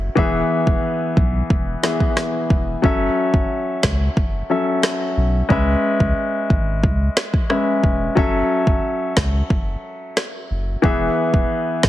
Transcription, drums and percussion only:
0, 0, Header, 1, 2, 480
1, 0, Start_track
1, 0, Key_signature, 3, "minor"
1, 0, Tempo, 666667
1, 122, Time_signature, 4, 2, 24, 8
1, 8556, End_track
2, 0, Start_track
2, 0, Title_t, "Drums"
2, 122, Note_on_c, 9, 36, 111
2, 194, Note_off_c, 9, 36, 0
2, 482, Note_on_c, 9, 36, 85
2, 554, Note_off_c, 9, 36, 0
2, 842, Note_on_c, 9, 36, 91
2, 914, Note_off_c, 9, 36, 0
2, 1082, Note_on_c, 9, 36, 89
2, 1154, Note_off_c, 9, 36, 0
2, 1321, Note_on_c, 9, 38, 95
2, 1325, Note_on_c, 9, 37, 76
2, 1393, Note_off_c, 9, 38, 0
2, 1397, Note_off_c, 9, 37, 0
2, 1443, Note_on_c, 9, 36, 93
2, 1515, Note_off_c, 9, 36, 0
2, 1561, Note_on_c, 9, 37, 93
2, 1561, Note_on_c, 9, 38, 71
2, 1633, Note_off_c, 9, 37, 0
2, 1633, Note_off_c, 9, 38, 0
2, 1802, Note_on_c, 9, 36, 84
2, 1874, Note_off_c, 9, 36, 0
2, 2042, Note_on_c, 9, 36, 114
2, 2114, Note_off_c, 9, 36, 0
2, 2402, Note_on_c, 9, 36, 84
2, 2474, Note_off_c, 9, 36, 0
2, 2759, Note_on_c, 9, 38, 111
2, 2762, Note_on_c, 9, 36, 86
2, 2763, Note_on_c, 9, 37, 87
2, 2831, Note_off_c, 9, 38, 0
2, 2834, Note_off_c, 9, 36, 0
2, 2835, Note_off_c, 9, 37, 0
2, 3002, Note_on_c, 9, 36, 91
2, 3074, Note_off_c, 9, 36, 0
2, 3480, Note_on_c, 9, 37, 101
2, 3480, Note_on_c, 9, 38, 120
2, 3484, Note_off_c, 9, 37, 0
2, 3484, Note_on_c, 9, 37, 95
2, 3552, Note_off_c, 9, 38, 0
2, 3556, Note_off_c, 9, 37, 0
2, 3961, Note_on_c, 9, 36, 110
2, 4033, Note_off_c, 9, 36, 0
2, 4322, Note_on_c, 9, 36, 84
2, 4394, Note_off_c, 9, 36, 0
2, 4681, Note_on_c, 9, 36, 84
2, 4753, Note_off_c, 9, 36, 0
2, 4921, Note_on_c, 9, 36, 90
2, 4993, Note_off_c, 9, 36, 0
2, 5161, Note_on_c, 9, 38, 99
2, 5165, Note_on_c, 9, 37, 78
2, 5233, Note_off_c, 9, 38, 0
2, 5237, Note_off_c, 9, 37, 0
2, 5282, Note_on_c, 9, 36, 93
2, 5354, Note_off_c, 9, 36, 0
2, 5400, Note_on_c, 9, 37, 96
2, 5472, Note_off_c, 9, 37, 0
2, 5641, Note_on_c, 9, 36, 84
2, 5713, Note_off_c, 9, 36, 0
2, 5882, Note_on_c, 9, 36, 115
2, 5954, Note_off_c, 9, 36, 0
2, 6242, Note_on_c, 9, 36, 84
2, 6314, Note_off_c, 9, 36, 0
2, 6600, Note_on_c, 9, 38, 109
2, 6602, Note_on_c, 9, 36, 86
2, 6604, Note_on_c, 9, 37, 85
2, 6672, Note_off_c, 9, 38, 0
2, 6674, Note_off_c, 9, 36, 0
2, 6676, Note_off_c, 9, 37, 0
2, 6842, Note_on_c, 9, 36, 87
2, 6914, Note_off_c, 9, 36, 0
2, 7322, Note_on_c, 9, 37, 98
2, 7322, Note_on_c, 9, 38, 114
2, 7326, Note_off_c, 9, 37, 0
2, 7326, Note_on_c, 9, 37, 95
2, 7394, Note_off_c, 9, 38, 0
2, 7398, Note_off_c, 9, 37, 0
2, 7802, Note_on_c, 9, 36, 115
2, 7874, Note_off_c, 9, 36, 0
2, 8162, Note_on_c, 9, 36, 85
2, 8234, Note_off_c, 9, 36, 0
2, 8520, Note_on_c, 9, 38, 110
2, 8522, Note_on_c, 9, 36, 88
2, 8524, Note_on_c, 9, 37, 91
2, 8556, Note_off_c, 9, 36, 0
2, 8556, Note_off_c, 9, 37, 0
2, 8556, Note_off_c, 9, 38, 0
2, 8556, End_track
0, 0, End_of_file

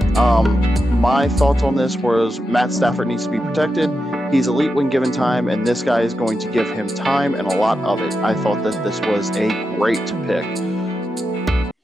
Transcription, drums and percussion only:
0, 0, Header, 1, 2, 480
1, 0, Start_track
1, 0, Tempo, 612245
1, 1319, Time_signature, 4, 2, 24, 8
1, 9182, End_track
2, 0, Start_track
2, 0, Title_t, "Drums"
2, 7, Note_on_c, 9, 36, 91
2, 86, Note_off_c, 9, 36, 0
2, 118, Note_on_c, 9, 82, 51
2, 196, Note_off_c, 9, 82, 0
2, 248, Note_on_c, 9, 45, 81
2, 327, Note_off_c, 9, 45, 0
2, 356, Note_on_c, 9, 37, 85
2, 434, Note_off_c, 9, 37, 0
2, 596, Note_on_c, 9, 36, 97
2, 597, Note_on_c, 9, 82, 51
2, 675, Note_off_c, 9, 36, 0
2, 676, Note_off_c, 9, 82, 0
2, 967, Note_on_c, 9, 36, 54
2, 1045, Note_off_c, 9, 36, 0
2, 1078, Note_on_c, 9, 82, 49
2, 1157, Note_off_c, 9, 82, 0
2, 1556, Note_on_c, 9, 82, 44
2, 1634, Note_off_c, 9, 82, 0
2, 2036, Note_on_c, 9, 82, 44
2, 2114, Note_off_c, 9, 82, 0
2, 2166, Note_on_c, 9, 45, 69
2, 2244, Note_off_c, 9, 45, 0
2, 2515, Note_on_c, 9, 82, 46
2, 2593, Note_off_c, 9, 82, 0
2, 2646, Note_on_c, 9, 45, 68
2, 2725, Note_off_c, 9, 45, 0
2, 2997, Note_on_c, 9, 45, 71
2, 2997, Note_on_c, 9, 82, 45
2, 3075, Note_off_c, 9, 45, 0
2, 3075, Note_off_c, 9, 82, 0
2, 3477, Note_on_c, 9, 82, 46
2, 3555, Note_off_c, 9, 82, 0
2, 3957, Note_on_c, 9, 82, 48
2, 4035, Note_off_c, 9, 82, 0
2, 4088, Note_on_c, 9, 45, 69
2, 4166, Note_off_c, 9, 45, 0
2, 4438, Note_on_c, 9, 82, 47
2, 4516, Note_off_c, 9, 82, 0
2, 4920, Note_on_c, 9, 82, 47
2, 4998, Note_off_c, 9, 82, 0
2, 5399, Note_on_c, 9, 82, 47
2, 5477, Note_off_c, 9, 82, 0
2, 5879, Note_on_c, 9, 82, 46
2, 5957, Note_off_c, 9, 82, 0
2, 6010, Note_on_c, 9, 45, 67
2, 6088, Note_off_c, 9, 45, 0
2, 6358, Note_on_c, 9, 82, 49
2, 6437, Note_off_c, 9, 82, 0
2, 6489, Note_on_c, 9, 45, 68
2, 6567, Note_off_c, 9, 45, 0
2, 6837, Note_on_c, 9, 45, 65
2, 6837, Note_on_c, 9, 82, 45
2, 6915, Note_off_c, 9, 45, 0
2, 6915, Note_off_c, 9, 82, 0
2, 7315, Note_on_c, 9, 82, 45
2, 7394, Note_off_c, 9, 82, 0
2, 7796, Note_on_c, 9, 82, 44
2, 7875, Note_off_c, 9, 82, 0
2, 7927, Note_on_c, 9, 45, 68
2, 8005, Note_off_c, 9, 45, 0
2, 8278, Note_on_c, 9, 82, 48
2, 8356, Note_off_c, 9, 82, 0
2, 8759, Note_on_c, 9, 82, 45
2, 8837, Note_off_c, 9, 82, 0
2, 8996, Note_on_c, 9, 36, 116
2, 9074, Note_off_c, 9, 36, 0
2, 9182, End_track
0, 0, End_of_file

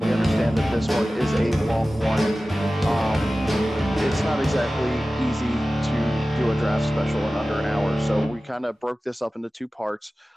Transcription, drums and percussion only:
0, 0, Header, 1, 2, 480
1, 0, Start_track
1, 0, Tempo, 647249
1, 1135, Time_signature, 4, 2, 24, 8
1, 6582, End_track
2, 0, Start_track
2, 0, Title_t, "Drums"
2, 178, Note_on_c, 9, 46, 61
2, 182, Note_on_c, 9, 36, 107
2, 252, Note_off_c, 9, 46, 0
2, 256, Note_off_c, 9, 36, 0
2, 416, Note_on_c, 9, 46, 45
2, 421, Note_on_c, 9, 36, 80
2, 491, Note_off_c, 9, 46, 0
2, 495, Note_off_c, 9, 36, 0
2, 651, Note_on_c, 9, 46, 63
2, 659, Note_on_c, 9, 38, 91
2, 725, Note_off_c, 9, 46, 0
2, 733, Note_off_c, 9, 38, 0
2, 892, Note_on_c, 9, 46, 46
2, 967, Note_off_c, 9, 46, 0
2, 1015, Note_on_c, 9, 36, 83
2, 1089, Note_off_c, 9, 36, 0
2, 1122, Note_on_c, 9, 46, 68
2, 1133, Note_on_c, 9, 36, 111
2, 1196, Note_off_c, 9, 46, 0
2, 1207, Note_off_c, 9, 36, 0
2, 1365, Note_on_c, 9, 46, 47
2, 1439, Note_off_c, 9, 46, 0
2, 1605, Note_on_c, 9, 46, 58
2, 1613, Note_on_c, 9, 38, 104
2, 1679, Note_off_c, 9, 46, 0
2, 1688, Note_off_c, 9, 38, 0
2, 1738, Note_on_c, 9, 38, 29
2, 1812, Note_off_c, 9, 38, 0
2, 1849, Note_on_c, 9, 46, 42
2, 1923, Note_off_c, 9, 46, 0
2, 2094, Note_on_c, 9, 36, 99
2, 2094, Note_on_c, 9, 46, 60
2, 2168, Note_off_c, 9, 46, 0
2, 2169, Note_off_c, 9, 36, 0
2, 2333, Note_on_c, 9, 46, 49
2, 2334, Note_on_c, 9, 36, 75
2, 2408, Note_off_c, 9, 46, 0
2, 2409, Note_off_c, 9, 36, 0
2, 2573, Note_on_c, 9, 46, 59
2, 2581, Note_on_c, 9, 38, 94
2, 2647, Note_off_c, 9, 46, 0
2, 2656, Note_off_c, 9, 38, 0
2, 2811, Note_on_c, 9, 36, 50
2, 2886, Note_off_c, 9, 36, 0
2, 2939, Note_on_c, 9, 38, 72
2, 3013, Note_off_c, 9, 38, 0
2, 3053, Note_on_c, 9, 36, 99
2, 3057, Note_on_c, 9, 38, 71
2, 3127, Note_off_c, 9, 36, 0
2, 3132, Note_off_c, 9, 38, 0
2, 3294, Note_on_c, 9, 49, 73
2, 3295, Note_on_c, 9, 36, 99
2, 3368, Note_off_c, 9, 49, 0
2, 3369, Note_off_c, 9, 36, 0
2, 6582, End_track
0, 0, End_of_file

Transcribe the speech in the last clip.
We understand that this one is a long one. Um, it's not exactly easy to do a draft special in under an hour, so we kind of broke this up into two parts.